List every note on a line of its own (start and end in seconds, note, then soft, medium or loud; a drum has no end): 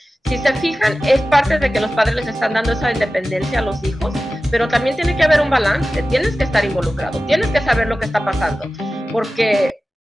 0.26 0.42 D#3 medium
0.26 0.50 D#3 medium
0.26 0.42 A#3 medium
0.26 0.41 C4 medium
0.26 0.41 G4 medium
0.26 kick medium
0.26 closed hi-hat medium
0.26 shekere medium
0.42 0.54 A#3 soft
0.42 0.54 C4 soft
0.42 0.54 G4 medium
0.42 closed hi-hat soft
0.55 0.75 D#3 soft
0.55 0.80 F3 medium
0.55 0.75 A#3 medium
0.55 0.75 C4 medium
0.55 0.75 G4 medium
0.55 closed hi-hat soft
0.55 high conga medium
0.55 shekere soft
0.83 1.10 D3 medium
0.83 closed hi-hat medium
0.83 shekere medium
1.00 1.14 A#3 soft
1.00 1.14 C4 soft
1.00 1.14 G4 medium
1.00 snare medium
1.00 high conga medium
1.13 1.34 D#3 soft
1.13 1.40 D#3 medium
1.13 1.35 A#3 medium
1.13 1.35 C4 medium
1.13 1.35 G4 medium
1.13 kick medium
1.13 closed hi-hat soft
1.13 shekere soft
1.32 closed hi-hat soft
1.32 high conga medium
1.44 1.59 G3 medium
1.44 kick medium
1.44 closed hi-hat medium
1.44 shekere medium
1.61 1.86 G3 medium
1.61 1.74 A#3 soft
1.61 1.74 C4 soft
1.61 1.75 G4 medium
1.61 kick medium
1.74 1.95 D#3 medium
1.74 1.95 A#3 soft
1.74 1.95 C4 medium
1.74 1.95 G4 medium
1.74 snare medium
1.74 closed hi-hat soft
1.74 high conga medium
1.74 shekere soft
1.92 2.16 D#3 medium
1.92 closed hi-hat soft
2.05 kick medium
2.05 closed hi-hat medium
2.05 high conga medium
2.05 shekere medium
2.21 2.46 D#3 medium
2.21 2.33 A#3 soft
2.21 2.33 C4 soft
2.21 2.33 G4 medium
2.21 closed hi-hat soft
2.34 2.54 D#3 medium
2.34 2.54 A#3 medium
2.34 2.54 C4 medium
2.34 2.54 G4 medium
2.34 closed hi-hat soft
2.34 shekere soft
2.52 2.63 F3 medium
2.65 2.81 D#3 medium
2.65 2.89 D#3 medium
2.65 2.81 G#3 medium
2.65 2.81 C4 medium
2.65 2.80 G4 medium
2.65 kick medium
2.65 closed hi-hat medium
2.65 shekere medium
2.81 2.93 G#3 soft
2.81 2.93 C4 medium
2.81 2.93 G4 medium
2.81 high conga medium
2.93 3.14 D#3 medium
2.93 3.19 F3 medium
2.93 3.14 G#3 medium
2.93 3.14 C4 medium
2.93 3.14 G4 medium
2.93 snare soft
2.93 closed hi-hat soft
2.93 high conga medium
2.93 shekere soft
3.25 3.49 D3 medium
3.25 closed hi-hat medium
3.25 shekere medium
3.40 3.53 G#3 soft
3.40 3.53 C4 medium
3.40 3.53 G4 medium
3.40 snare medium
3.40 high conga medium
3.53 3.73 D#3 medium
3.53 3.79 D#3 medium
3.53 3.74 G#3 medium
3.53 3.74 C4 medium
3.53 3.74 G4 medium
3.53 kick medium
3.53 closed hi-hat soft
3.53 shekere soft
3.72 closed hi-hat soft
3.72 high conga medium
3.84 3.98 D#3 medium
3.84 kick medium
3.84 closed hi-hat medium
3.84 shekere medium
4.00 4.25 G3 medium
4.00 4.12 G#3 soft
4.00 4.13 C4 soft
4.00 kick medium
4.00 closed hi-hat soft
4.13 4.33 D#3 medium
4.13 4.33 G#3 medium
4.13 4.33 C4 medium
4.13 4.34 G4 medium
4.13 snare medium
4.13 closed hi-hat soft
4.13 high conga medium
4.13 shekere soft
4.32 4.56 D#3 medium
4.43 kick medium
4.43 closed hi-hat soft
4.43 high conga medium
4.43 shekere medium
4.59 4.85 D#3 medium
4.59 4.72 G#3 soft
4.59 4.73 C4 soft
4.59 4.73 G4 medium
4.73 4.93 D#3 medium
4.73 4.93 G#3 medium
4.73 4.93 C4 medium
4.73 4.94 G4 medium
4.73 closed hi-hat soft
4.73 high conga medium
4.73 shekere soft
4.91 closed hi-hat soft
5.03 5.29 C2 medium
5.03 5.20 D#3 medium
5.03 5.29 D#3 medium
5.03 5.20 A#3 medium
5.03 5.19 C4 medium
5.03 5.18 G4 medium
5.03 kick medium
5.03 closed hi-hat medium
5.03 shekere medium
5.20 5.33 A#3 soft
5.20 5.33 C4 soft
5.20 5.33 G4 medium
5.20 closed hi-hat soft
5.20 high conga medium
5.33 6.09 C2 medium
5.33 5.53 D#3 medium
5.33 5.53 A#3 medium
5.33 5.54 C4 medium
5.33 5.54 G4 medium
5.33 closed hi-hat soft
5.33 high conga medium
5.33 shekere soft
5.64 5.88 D3 medium
5.64 closed hi-hat medium
5.64 shekere medium
5.79 5.93 C4 medium
5.79 5.93 G4 medium
5.79 snare medium
5.79 high conga medium
5.93 6.13 D#3 medium
5.93 6.18 D#3 medium
5.93 6.13 A#3 medium
5.93 6.13 C4 medium
5.93 6.14 G4 medium
5.93 kick medium
5.93 closed hi-hat soft
5.93 shekere soft
6.10 snare soft
6.10 closed hi-hat soft
6.10 high conga medium
6.23 6.56 C3 medium
6.23 6.37 D#3 medium
6.23 kick medium
6.23 closed hi-hat medium
6.23 shekere medium
6.39 6.65 D#3 medium
6.39 6.51 A#3 soft
6.39 6.51 C4 soft
6.39 6.52 G4 medium
6.39 kick medium
6.39 high conga medium
6.51 7.04 C2 medium
6.51 6.72 D#3 medium
6.51 6.72 A#3 medium
6.51 6.72 C4 medium
6.51 6.73 G4 medium
6.51 snare medium
6.51 closed hi-hat soft
6.51 high conga medium
6.51 shekere soft
6.70 6.95 D#3 medium
6.70 closed hi-hat soft
6.82 kick medium
6.82 closed hi-hat medium
6.82 high conga medium
6.82 shekere medium
6.98 7.25 D#3 medium
6.98 7.11 A#3 soft
6.98 7.12 C4 soft
6.98 7.12 G4 medium
6.98 closed hi-hat soft
7.12 7.27 G2 medium
7.12 7.32 D#3 medium
7.12 7.32 A#3 medium
7.12 7.33 C4 medium
7.12 7.33 G4 medium
7.12 closed hi-hat soft
7.12 high conga medium
7.12 shekere soft
7.29 7.41 A#2 medium
7.29 7.41 F3 medium
7.42 7.68 G#1 medium
7.42 7.59 D#3 medium
7.42 7.68 D#3 medium
7.42 7.59 G#3 medium
7.42 7.58 C4 medium
7.42 7.57 G4 medium
7.42 kick medium
7.42 closed hi-hat medium
7.42 shekere medium
7.59 7.71 G#3 soft
7.59 7.71 C4 medium
7.59 7.73 G4 medium
7.72 7.99 G#1 medium
7.72 7.92 D#3 medium
7.72 7.98 F3 medium
7.72 7.92 G#3 medium
7.72 7.92 C4 medium
7.72 kick medium
7.72 closed hi-hat soft
7.72 high conga medium
7.72 shekere soft
8.02 8.27 D3 medium
8.02 closed hi-hat medium
8.02 shekere medium
8.19 8.32 G#3 soft
8.19 8.32 C4 medium
8.19 8.32 G4 medium
8.32 8.52 D#3 medium
8.32 8.57 D#3 medium
8.32 8.53 G#3 medium
8.32 8.53 C4 medium
8.32 8.53 G4 medium
8.32 kick medium
8.32 open hi-hat medium
8.32 shekere soft
8.49 closed hi-hat soft
8.49 high conga medium
8.64 8.77 D#3 medium
8.79 9.04 G3 medium
8.79 8.91 G#3 soft
8.79 8.91 C4 medium
8.79 8.91 G4 medium
8.91 9.12 D#3 medium
8.91 9.12 G#3 medium
8.91 9.12 C4 medium
8.91 9.12 G4 medium
9.10 9.34 D#3 medium
9.23 snare soft
9.39 9.64 D#3 medium
9.39 9.51 G#3 soft
9.39 9.51 C4 soft
9.39 9.52 G4 medium
9.51 9.70 D#3 medium
9.51 9.70 G#3 medium
9.51 9.70 C4 medium
9.51 9.70 G4 medium
9.51 snare medium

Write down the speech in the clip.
si se fijan, es parte de que los padres les están dando esa independencia a los hijos, pero también tiene que haber un balance, tienes que estar involucrado, tienes que saber lo que está pasando, porque